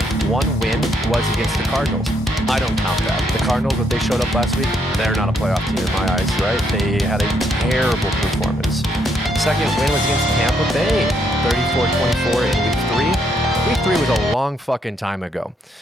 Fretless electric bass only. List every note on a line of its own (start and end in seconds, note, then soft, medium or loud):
0.00 0.11 D1 medium
0.11 0.21 D1 medium
0.21 0.41 D1 medium
0.42 0.62 D1 medium
0.63 0.72 G#1 medium
0.73 0.83 D1 medium
0.84 0.93 D1 medium
0.93 1.03 D1 medium
1.04 1.13 D1 medium
1.14 1.33 G#1 medium
1.34 1.44 A1 loud
1.44 1.54 G#1 loud
1.55 1.65 D1 medium
1.65 1.75 D1 medium
1.75 1.85 D1 medium
1.86 2.06 D1 medium
2.07 2.26 D1 medium
2.27 2.37 G#1 medium
2.38 2.48 D1 medium
2.48 2.57 D1 medium
2.58 2.68 D1 medium
2.68 2.77 D1 medium
2.78 2.98 G#1 medium
2.99 3.08 A1 loud
3.09 3.19 G#1 medium
3.20 3.29 D1 loud
3.30 3.39 D1 medium
3.39 3.49 D1 medium
3.50 3.70 D1 medium
3.70 3.90 D1 medium
3.91 4.02 G#1 medium
4.02 4.12 D1 medium
4.13 4.21 D1 medium
4.22 4.32 D1 medium
4.33 4.43 D1 medium
4.44 4.53 D1 medium
4.53 4.63 D1 medium
4.64 4.73 A#1 medium
4.74 4.93 F1 medium
4.95 5.04 D1 medium
5.05 5.15 D1 medium
5.15 5.35 D1 medium
5.36 5.55 D1 medium
5.57 5.66 G#1 medium
5.67 5.77 D1 medium
5.79 5.87 D1 medium
5.88 5.97 D1 medium
5.97 6.07 D1 medium
6.08 6.18 D1 medium
6.19 6.28 D1 medium
6.29 6.38 A#1 loud
6.39 6.58 F1 medium
6.59 6.69 D1 medium
6.70 6.79 D1 medium
6.80 6.99 D1 medium
7.00 7.19 D1 medium
7.20 7.30 G#1 medium
7.31 7.41 D1 medium
7.41 7.51 D1 medium
7.52 7.61 D1 medium
7.61 7.71 D1 medium
7.71 7.91 G#1 medium
7.92 8.02 A1 loud
8.03 8.12 G#1 medium
8.13 8.22 D1 loud
8.23 8.33 D1 medium
8.34 8.43 D1 medium
8.43 8.63 D1 medium
8.65 8.84 D1 medium
8.85 8.94 G#1 medium
8.95 9.04 D1 medium
9.05 9.15 D1 medium
9.15 9.25 D1 medium
9.26 9.35 D1 medium
9.36 9.55 G#1 medium
9.57 9.67 A1 loud
9.67 9.77 G#1 loud
9.78 9.87 D1 loud
9.88 10.03 D1 medium
10.08 10.24 D1 medium
10.28 10.44 D1 loud
10.49 10.64 D1 medium
10.69 10.84 A1 loud
10.90 11.05 D1 medium
11.10 11.25 G1 medium
11.30 11.46 D1 medium
11.51 11.66 F1 medium
11.72 11.87 F1 medium
11.92 12.07 F1 loud
12.13 12.28 F1 loud
12.33 12.48 C2 loud
12.53 12.68 F1 loud
12.74 12.89 A#1 medium
12.95 13.10 D1 loud
13.15 13.30 D#1 medium
13.36 13.50 D#1 medium
13.56 13.71 D#1 loud
13.75 13.91 D#1 medium
13.98 14.12 A#1 medium
14.17 14.32 D#1 loud